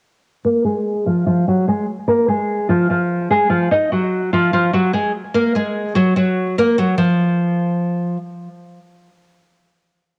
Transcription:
0.45 A#3 A#4
0.64 G#3 G#4
1.06 F3 F4
1.26 F3 F4
1.48 F#3 F#4
1.68 G#3 G#4
2.08 A#3 A#4
2.28 G#3 G#4
2.69 F3 F4
2.90 F3 F4
3.31 G#3 G#4
3.50 F3 F4
3.71 D#4 D#5
3.92 F#3 F#4
4.33 F3 F4
4.53 F3 F4
4.73 F#3 F#4
4.93 G#3 G#4
5.34 A#3 A#4
5.55 G#3 G#4
5.95 F#3 F#4
6.16 F#3 F#4
6.58 A#3 A#4
6.78 F#3 F#4
6.98 F3

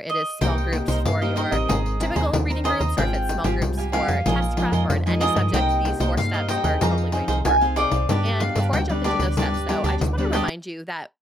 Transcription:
0.10 D#5
0.41 C2 C3 A#3 D#4 G4 A#4 C5 D#5 G5, pandeiro
0.58 pandeiro
0.72 A#3 D#4 G4, pandeiro
0.88 C2 D#4 A#4 C5 D#5, pandeiro
1.05 G2 F5, pandeiro
1.21 A#3 D#4 G4 A#4 C5 D#5, pandeiro
1.36 D#4 A#4 C5 D#5, pandeiro
1.51 A1 C4 D#4 A#4 C5 D#5, pandeiro
1.68 G#1 G#3 G#4 C5 A#5, pandeiro
1.86 pandeiro
2.00 C4 D#4 G#4 A#4 C5 A#5, pandeiro
2.15 D#2 G#4 C5 A#5, pandeiro
2.33 D#2 D#3, pandeiro
2.50 C4 D#4 A#4 C5 A#5, pandeiro
2.64 G#4 C5 D#5 A#5, pandeiro
2.80 D#2 C5 A#5, pandeiro
2.97 G#1 G#2 C4 F4 G#4 F5 G5, pandeiro
3.14 pandeiro
3.29 pandeiro
3.44 G#1 G3 C4 F4 G4 G#4 F5 G#5, pandeiro
3.61 C2 G#2, pandeiro
3.77 G4 F5 G#5, pandeiro
3.92 G3 C4 F4 G4 G#4 F5 G#5, pandeiro
4.08 F2 G4 F5 G#5, pandeiro
4.26 A#1 A#2 F3 G#3 D#4 F4 A#4 D#5 G#5, pandeiro
4.42 pandeiro
4.56 F3 G#3 D#4 F4 A#4 D#5 G#5, pandeiro
4.72 F2 F4 A#4 D#5 G#5, pandeiro
4.89 F2, pandeiro
5.06 F3 G#3 D#4 A#4 D#5 G#5, pandeiro
5.20 F4 A#4 D#5 G#5, pandeiro
5.35 G2 A#4 D#5 G#5, pandeiro
5.53 C2 C3 A#3 D#4 G4 A#4 C5 D#5 G5, pandeiro
5.70 pandeiro
5.85 pandeiro
6.00 C2 A#3 D#4 G4 A#4 C5 D#5, pandeiro
6.17 G2 F5, pandeiro
6.33 A#4 C5 D#5, pandeiro
6.48 A#3 D#4 G4 A#4 C5 D#5 G5, pandeiro
6.64 D#2 C4 D#4 G#4 A#4 C5 D#5, pandeiro
6.81 F2 F3 D#4 G#4 C5 F5 A#5, pandeiro
6.98 pandeiro
7.12 C4 D#4 G#4 C5 F5, pandeiro
7.28 C2 D#4 G#4 C5 F5, pandeiro
7.45 C2 C3 G#5, pandeiro
7.61 C4 D#4 G#4 C5 F5, pandeiro
7.76 D#4 G#4 C5 D5 F5, pandeiro
7.91 C2 G#4 C5 F5, pandeiro
8.09 G2 G3 B3 D4 G4 B4 D5, pandeiro
8.26 pandeiro
8.40 G3 B3 D4 F5, pandeiro
8.56 G2 D4 G4 B4 D5, pandeiro
8.73 D2 D3 G5, pandeiro
8.89 G3 B3 D4 G4 B4 D5, pandeiro
9.04 D4 G4 B4 D5, pandeiro
9.19 D2 G4 B4 D5, pandeiro
9.37 G2 G3 B3 D4 G4 B4 D5, pandeiro
9.54 pandeiro
9.68 G3 B3 D4 G4 B4 D5, pandeiro
9.84 D2 D4 G4 B4 D5, pandeiro
10.01 D2 D3, pandeiro
10.18 G3 B3 D4 G4 B4 D5, pandeiro
10.32 D4 G4 B4 D5 D#5, pandeiro

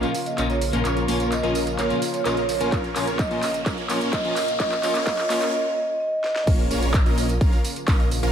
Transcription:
Already playing: C#3 F3 A#3 F4, riser
0.02 A#2 F3 A#3 C#4 F4 F5, closed hi-hat, tambourine
0.14 F5, open hi-hat, tambourine
0.26 D#5, closed hi-hat, tambourine
0.37 A#1 A#2 F3 A#3 C#4 F4 A#4 D#5, clap, closed hi-hat, tambourine
0.50 C#5, closed hi-hat, tambourine
0.61 open hi-hat, tambourine
0.72 A#1 A#2 F3 A#3 C#4 F4 A#4 F5, closed hi-hat, tambourine
0.85 A#1 A#3 C#4 F4 A#4 C#5, clap, closed hi-hat, tambourine
0.97 closed hi-hat, tambourine
1.08 A#1 A#2 F3 A#3 C#4 F4 A#4 C#5, open hi-hat, tambourine
1.20 closed hi-hat, tambourine
1.32 D#5, clap, closed hi-hat, tambourine
1.43 A#1 A#2 F3 A#3 C#4 F4 A#4 D#5, closed hi-hat, tambourine
1.55 open hi-hat, tambourine
1.67 closed hi-hat, tambourine
1.78 A#1 A#3 C#4 F4 A#4 C#5 F5, clap, closed hi-hat, tambourine
1.90 A#2 F3 A#3 C#4 F4, closed hi-hat, tambourine
2.02 open hi-hat, tambourine
2.14 C#5, closed hi-hat, tambourine
2.25 A#1 A#2 F3 A#3 C#4 F4 A#4 D#5, clap, closed hi-hat, tambourine
2.37 closed hi-hat, tambourine
2.49 open hi-hat, tambourine
2.60 A#1 A#2 F3 A#3 C#4 F4 A#4 F5, closed hi-hat, tambourine
2.72 A#1 A#3 C#4 F4 A#4 C#5, kick, clap, closed hi-hat, tambourine
2.84 closed hi-hat, tambourine
2.95 A#1 A#2 F3 A#3 C#4 F4 A#4 C#5, clap, open hi-hat, tambourine
3.07 closed hi-hat, tambourine
3.19 D#5, kick, clap, closed hi-hat, tambourine
3.30 A#1 A#2 F3 A#3 C#4 F4 A#4 D#5, closed hi-hat, tambourine
3.43 clap, open hi-hat, tambourine
3.54 closed hi-hat, tambourine
3.66 A#1 A#3 C#4 F4 A#4 C#5, kick, clap, closed hi-hat, tambourine
3.78 closed hi-hat, tambourine
3.89 A#1 A#2 F3 A#3 C#4 F4 A#4 C#5, clap, open hi-hat, tambourine
4.01 closed hi-hat, tambourine
4.13 D#5, kick, clap, closed hi-hat, tambourine
4.24 A#1 A#2 F3 A#3 C#4 F4 A#4 D#5, closed hi-hat, tambourine
4.36 clap, open hi-hat, tambourine
4.48 closed hi-hat, tambourine
4.60 A#1 A#3 C#4 F4 A#4 C#5 D#5, kick, clap, closed hi-hat, tambourine
4.72 clap, closed hi-hat, tambourine
4.83 A#1 A#2 F3 A#3 C#4 F4 A#4 C#5, clap, open hi-hat, tambourine
4.95 clap, closed hi-hat, tambourine
5.07 A#1 A#3 C#4 F4 A#4 C#5 D#5, kick, clap, closed hi-hat, tambourine
5.19 clap, closed hi-hat, tambourine
5.29 A#1 A#2 F3 A#3 C#4 F4 A#4 C#5, clap, open hi-hat, tambourine
5.42 clap, closed hi-hat, tambourine
5.53 D#5
5.77 D#5
6.00 D#5
6.24 D#5, snare
6.36 snare
6.47 A#1 C#3 F3 A#3 C#4 F4 A#4 C#5, kick, closed hi-hat, crash, tambourine, impact
6.59 closed hi-hat, tambourine
6.71 A#1 A#3 C#4 F4 A#4 C#5, open hi-hat, tambourine
6.83 closed hi-hat, tambourine
6.94 kick, clap, closed hi-hat, tambourine
7.06 A#1 A#3 C#4 F4 A#4 D#5, closed hi-hat, tambourine
7.18 open hi-hat, tambourine
7.29 closed hi-hat, tambourine
7.41 A#1 A#3 C#4 F4 A#4 F5, kick, closed hi-hat, tambourine
7.53 closed hi-hat, tambourine
7.65 open hi-hat, tambourine
7.76 closed hi-hat, tambourine
7.88 A#1 A#3 C#4 F4 A#4 D#5, kick, clap, closed hi-hat, tambourine
8.00 closed hi-hat, tambourine
8.11 open hi-hat, tambourine
8.23 A#1 A#3 C#4 F4 A#4 F5, closed hi-hat, tambourine

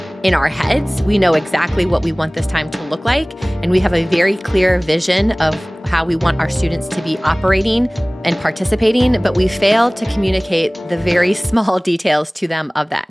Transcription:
Already playing: G2 A#3 D4 F4 A4 D5
0.28 kick, closed hi-hat
0.51 A#1
0.62 C2 C3 G3 A#3 D4 D#4 G4 A#4, kick, closed hi-hat
0.96 C3 A#3 D4 D#4 G4, kick, closed hi-hat
1.33 cross-stick, snare, closed hi-hat
1.56 snare
1.67 G1 G3 D#4 A#4, kick, closed hi-hat
1.90 kick
2.03 closed hi-hat
2.35 C3 A#3 D4 D#4 G4, closed hi-hat
2.39 A#1, kick
2.72 D4 A#4, cross-stick, snare, closed hi-hat
3.07 A#1 F4 D5, kick, closed hi-hat
3.28 D4 A#4
3.41 G1 G2 F3 A#3 D4 F4 A4 A#4, kick, closed hi-hat
3.76 G2 A#3 D4 F4 A4, kick, closed hi-hat
4.00 snare
4.12 cross-stick, snare, closed hi-hat
4.46 F3 D4 A#4, kick, open hi-hat
4.69 kick
4.82 closed hi-hat
5.16 G2 A#3 D4 F4 A4, kick, closed hi-hat
5.38 G1, closed hi-hat
5.51 cross-stick, snare, closed hi-hat
5.86 kick, closed hi-hat
6.09 A#1
6.20 C2 C3 G3 A#3 D4 D#4 G4 A#4, kick, closed hi-hat
6.43 C5
6.54 C3 A#3 C4 D#4 G4 D5, kick, closed hi-hat
6.91 cross-stick, snare, closed hi-hat
7.14 snare
7.25 G1 G3 D#4 A#4, kick, closed hi-hat
7.47 D5, kick
7.61 closed hi-hat
7.93 C3 A#3 D4 D#4 G4, closed hi-hat
7.98 A#1, kick
8.31 D4 A#4, cross-stick, snare, closed hi-hat
8.65 A#1 F4 D5, kick, closed hi-hat
8.86 D4 A#4
8.99 G1 G2 F3 A#3 D4 F4 A4 A#4, kick, closed hi-hat
9.23 C5
9.34 G2 A#3 D4 F4 A4 D5, kick, closed hi-hat
9.58 snare
9.70 E5, cross-stick, snare, closed hi-hat
10.03 F3 D4 A#4, kick, closed hi-hat
10.27 D5, kick
10.40 closed hi-hat
10.74 G2 A#3 D4 F4 A4, closed hi-hat
10.97 G1
11.10 cross-stick, snare, closed hi-hat
11.44 kick, closed hi-hat

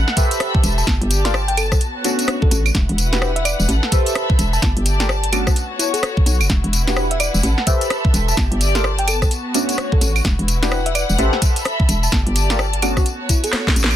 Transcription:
Already playing: E4 A4 B4 F#5
0.00 E5
0.08 snare
0.17 G4 A4 B4 C5 E5, kick, closed hi-hat, tambourine
0.27 B5
0.31 closed hi-hat, tambourine
0.40 cross-stick, closed hi-hat, tambourine
0.55 kick
0.64 E1, closed hi-hat, tambourine
0.78 A5, tambourine
0.87 G1 G4 A5, kick, snare, closed hi-hat
1.01 G1, closed hi-hat
1.10 D5, closed hi-hat, tambourine
1.21 A5 C6
1.25 F4 G4 A4 A#4 D5, snare, closed hi-hat, tambourine
1.34 cross-stick, tambourine
1.48 G5, closed hi-hat
1.57 B3 A4, closed hi-hat, tambourine, claves
1.66 F#4
1.72 B1 A4, kick, cross-stick, tambourine
1.81 closed hi-hat, tambourine
1.92 C#5
2.04 A3 B3 C#4 D4 F#4, closed hi-hat, tambourine
2.19 closed hi-hat, tambourine
2.28 cross-stick, closed hi-hat
2.42 A4, kick
2.51 A1 A4, closed hi-hat, tambourine
2.66 tambourine, claves
2.75 E1 E4, kick, snare, closed hi-hat
2.85 F#5
2.89 E1, closed hi-hat
2.97 B4, closed hi-hat, tambourine
3.12 D4 E4 F#4 G4 B4, snare, closed hi-hat, tambourine
3.22 cross-stick, tambourine
3.36 E5, closed hi-hat
3.45 D5, closed hi-hat, tambourine, claves
3.60 E1, tambourine
3.68 A1 A4, closed hi-hat, tambourine
3.83 snare
3.92 G4 A4 B4 C5 E5, kick, closed hi-hat, tambourine
4.06 closed hi-hat, tambourine
4.12 B5, cross-stick, closed hi-hat
4.30 kick
4.39 E1, closed hi-hat, tambourine
4.53 A5, tambourine
4.62 G1 G4, kick, snare, closed hi-hat, tambourine
4.77 G1, closed hi-hat
4.82 D5 A5
4.86 closed hi-hat, tambourine
5.00 F4 G4 A4 A#4 D5, snare, closed hi-hat, tambourine
5.09 cross-stick, tambourine
5.24 closed hi-hat
5.32 A3 B3 C#4 D4 F#4, closed hi-hat, tambourine, claves
5.47 B1 F#4, kick, cross-stick, tambourine
5.56 closed hi-hat, tambourine
5.72 C#5
5.79 E4, closed hi-hat, tambourine
5.94 A4, closed hi-hat, tambourine
6.03 cross-stick, closed hi-hat
6.17 kick
6.26 B1, closed hi-hat, tambourine
6.41 F#1, tambourine, claves
6.50 E1 E4, kick, snare, closed hi-hat
6.64 E1, closed hi-hat
6.73 closed hi-hat, tambourine
6.79 F#5
6.85 D4 E4 F#4 G4 B4, snare, closed hi-hat, tambourine
6.97 cross-stick, tambourine
7.11 E5, closed hi-hat
7.20 D5, closed hi-hat, tambourine, claves
7.34 E1, tambourine
7.43 A1 A4, closed hi-hat, tambourine
7.58 snare
7.66 G4 A4 B4 C5 E5 B5, kick, closed hi-hat, tambourine
7.79 E5, closed hi-hat, tambourine
7.90 cross-stick, closed hi-hat, tambourine
8.05 kick
8.14 E1, closed hi-hat, tambourine
8.28 A5, tambourine
8.37 G1 G4, kick, snare, closed hi-hat
8.52 G1, closed hi-hat
8.57 D5
8.61 closed hi-hat, tambourine
8.71 F4 G4 A#4 D5 A5
8.75 A4 C6, snare, closed hi-hat, tambourine
8.84 C6, cross-stick, tambourine
8.99 G5, closed hi-hat
9.08 B3 A4, closed hi-hat, tambourine, claves
9.22 B1 F#4 A4, kick, cross-stick, tambourine
9.31 closed hi-hat, tambourine
9.54 A3 B3 C#4 D4 F#4, closed hi-hat, tambourine
9.62 C#5
9.69 closed hi-hat, tambourine
9.78 cross-stick, closed hi-hat, tambourine
9.92 A4, kick
10.01 A1 A4, closed hi-hat, tambourine
10.16 tambourine, claves
10.25 E1 E4, kick, snare, closed hi-hat, tambourine
10.38 E1 B4, closed hi-hat
10.48 closed hi-hat, tambourine
10.63 D4 E4 F#4 G4 B4, snare, closed hi-hat, tambourine
10.68 F#5, cross-stick, tambourine
10.86 E5, closed hi-hat
10.95 D5, closed hi-hat, tambourine, claves
11.09 E1, tambourine
11.18 A1 G4 A4 B4 C5 E5, closed hi-hat, tambourine
11.32 E5, snare
11.42 kick, closed hi-hat, tambourine
11.56 closed hi-hat, tambourine
11.62 B5, cross-stick, closed hi-hat
11.80 kick
11.89 E1, closed hi-hat, tambourine
12.03 A5, tambourine
12.12 G1 G4, kick, snare, closed hi-hat
12.23 G1 D5, closed hi-hat
12.32 A5, closed hi-hat, tambourine
12.50 F4 G4 A4 A#4 D5, snare, closed hi-hat, tambourine
12.59 cross-stick, tambourine
12.73 closed hi-hat
12.82 A3 B3 C#4 D4 F#4, closed hi-hat, tambourine, claves
12.97 B1 F#4, kick, cross-stick, tambourine
13.02 F#4
13.06 closed hi-hat, tambourine
13.17 C#5
13.29 E4, kick, closed hi-hat, tambourine
13.44 A4, closed hi-hat, tambourine
13.53 cross-stick, snare, closed hi-hat
13.67 kick, snare
13.76 A1, closed hi-hat, tambourine
13.84 snare
13.91 tambourine, claves

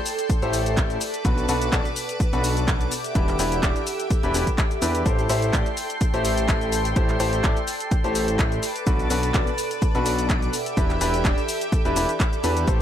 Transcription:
Already playing: A4 D5 G5 C6
0.06 open hi-hat, cabasa
0.19 closed hi-hat, cabasa
0.30 kick, closed hi-hat, cabasa
0.42 A1 A3 E4 G4 A4 C5, closed hi-hat, cabasa
0.53 open hi-hat, cabasa
0.66 closed hi-hat, cabasa
0.77 kick, clap, closed hi-hat, cabasa
0.90 closed hi-hat, cabasa
1.01 B4 A5 D6, open hi-hat, cabasa
1.14 closed hi-hat, cabasa
1.25 B1 B2 D4 F#4 A4 B4, kick, closed hi-hat, cabasa
1.38 closed hi-hat, cabasa
1.49 B1 B2 D4 F#4 A4 B4, open hi-hat, cabasa
1.55 F#5
1.62 closed hi-hat, cabasa
1.72 B1 B2 D4 F#4 A4 D5, kick, clap, closed hi-hat, cabasa
1.85 closed hi-hat, cabasa
1.96 open hi-hat, cabasa
2.09 closed hi-hat, cabasa
2.20 kick, closed hi-hat, cabasa
2.33 B1 B2 D4 F#4 A4 B4, closed hi-hat, cabasa
2.44 open hi-hat, cabasa
2.57 closed hi-hat, cabasa
2.68 kick, clap, closed hi-hat, cabasa
2.81 closed hi-hat, cabasa
2.92 G4 A4 E5, open hi-hat, cabasa
3.04 closed hi-hat, cabasa
3.15 E1 E3 D4 E4 G4 B4 D5, kick, closed hi-hat, cabasa
3.28 clap, closed hi-hat, cabasa
3.39 E1 E3 D4 E4 G4 B4, open hi-hat, cabasa
3.52 closed hi-hat, cabasa
3.63 E1 E3 D4 E4 G4 D5, kick, clap, closed hi-hat, cabasa
3.76 closed hi-hat, cabasa
3.87 open hi-hat, cabasa
4.00 closed hi-hat, cabasa
4.10 kick, closed hi-hat, cabasa
4.23 E1 E3 D4 E4 G4 B4, closed hi-hat, cabasa
4.34 E1 E3 D4 E4 G4 B4, open hi-hat, cabasa
4.47 kick, closed hi-hat, cabasa
4.58 kick, clap, closed hi-hat, cabasa
4.71 closed hi-hat, cabasa
4.82 E2 D4 E4 G4 B4, open hi-hat, cabasa
4.95 closed hi-hat, cabasa
5.06 A1 A3 E4 G4 A4 C5 G5 C6, kick, closed hi-hat, cabasa
5.19 closed hi-hat, cabasa
5.29 A1 A3 E4 G4 A4 C5, open hi-hat, cabasa
5.42 closed hi-hat, cabasa
5.53 A1 A3 E4 G4 A4 D5, kick, clap, closed hi-hat, cabasa
5.66 closed hi-hat, cabasa
5.77 open hi-hat, cabasa
5.87 G5, closed hi-hat, cabasa
6.01 kick, closed hi-hat, cabasa
6.14 A1 A3 E4 G4 A4 C5, closed hi-hat, cabasa
6.25 open hi-hat, cabasa
6.38 closed hi-hat, cabasa
6.48 kick, clap, closed hi-hat, cabasa
6.61 closed hi-hat, cabasa
6.72 open hi-hat, cabasa
6.85 closed hi-hat, cabasa
6.96 A1 A3 E4 G4 A4 C5, kick, closed hi-hat, cabasa
7.09 clap, closed hi-hat, cabasa
7.20 A1 A3 E4 G4 A4 C5, open hi-hat, cabasa
7.33 closed hi-hat, cabasa
7.44 A1 A3 E4 G4 A4 D5, kick, clap, closed hi-hat, cabasa
7.57 closed hi-hat, cabasa
7.68 open hi-hat, cabasa
7.80 closed hi-hat, cabasa
7.91 kick, closed hi-hat, cabasa
8.04 A1 A3 E4 G4 A4 C5, closed hi-hat, cabasa
8.15 open hi-hat, cabasa
8.28 closed hi-hat, cabasa
8.39 kick, clap, closed hi-hat, cabasa
8.52 closed hi-hat, cabasa
8.63 B4 A5 D6, open hi-hat, cabasa
8.76 closed hi-hat, cabasa
8.87 B1 B2 D4 F#4 A4 B4, kick, closed hi-hat, cabasa
8.99 closed hi-hat, cabasa
9.10 B1 B2 D4 F#4 A4 B4, open hi-hat, cabasa
9.23 closed hi-hat, cabasa
9.34 B1 B2 D4 F#4 A4 D5, kick, clap, closed hi-hat, cabasa
9.47 closed hi-hat, cabasa
9.58 open hi-hat, cabasa
9.71 closed hi-hat, cabasa
9.82 kick, closed hi-hat, cabasa
9.95 B1 B2 D4 F#4 A4 B4, closed hi-hat, cabasa
10.06 open hi-hat, cabasa
10.19 closed hi-hat, cabasa
10.30 kick, clap, closed hi-hat, cabasa
10.42 closed hi-hat, cabasa
10.53 G4 E5, open hi-hat, cabasa
10.66 closed hi-hat, cabasa
10.77 E1 E3 D4 E4 G4 B4, kick, closed hi-hat, cabasa
10.90 clap, closed hi-hat, cabasa
11.01 E1 E3 D4 E4 G4 B4, open hi-hat, cabasa
11.08 G4
11.14 closed hi-hat, cabasa
11.25 E1 E3 D4 E4 G4 D5, kick, clap, closed hi-hat, cabasa
11.38 closed hi-hat, cabasa
11.49 open hi-hat, cabasa
11.61 closed hi-hat, cabasa
11.72 kick, closed hi-hat, cabasa
11.85 E1 E3 D4 E4 G4 B4, closed hi-hat, cabasa
11.96 E1 E3 D4 E4 G4 B4, open hi-hat, cabasa
12.09 closed hi-hat, cabasa
12.20 kick, clap, closed hi-hat, cabasa
12.33 closed hi-hat, cabasa
12.44 E2 D4 E4 G4 B4, open hi-hat, cabasa
12.57 closed hi-hat, cabasa
12.67 A1 A3 E4 G4 A4 C5 G5 C6, kick, closed hi-hat, cabasa

